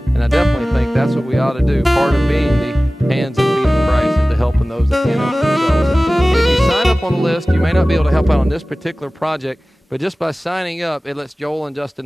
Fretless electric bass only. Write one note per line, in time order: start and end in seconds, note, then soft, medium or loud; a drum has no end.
0.06 0.40 C2 medium
0.44 0.55 A#1 medium
0.71 0.81 C2 medium
0.95 1.17 C3 medium
1.33 1.45 C3 medium
1.59 1.81 C2 medium
1.84 1.96 C2 medium
2.10 2.43 C2 medium
2.49 2.60 A#1 loud
2.75 2.85 C2 medium
3.00 3.22 C3 medium
3.37 3.49 C3 medium
3.64 3.86 C2 loud
3.89 4.01 C2 medium
4.02 muted fretless electric bass stroke soft
4.16 4.49 C#2 medium
4.54 4.64 B1 loud
4.79 4.89 C#2 medium
5.04 5.26 C#3 medium
5.43 5.54 C#3 medium
5.68 5.90 C#2 loud
5.93 6.05 C#2 medium
6.06 muted fretless electric bass stroke soft
6.18 6.52 C#2 medium
6.58 6.68 B1 medium
6.84 6.94 C#2 medium
7.10 7.31 C#3 medium
7.47 7.70 E2 medium
7.73 7.96 D#2 medium
7.99 8.22 C#2 medium
8.25 8.48 C2 medium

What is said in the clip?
And I definitely think that's what we ought to do. Part of being the hands and feet of Christ is to helping those that can't help themselves. And and if you sign up on the list, you may not be able to help out on this particular project, but just by signing up, it lets Joel and Justin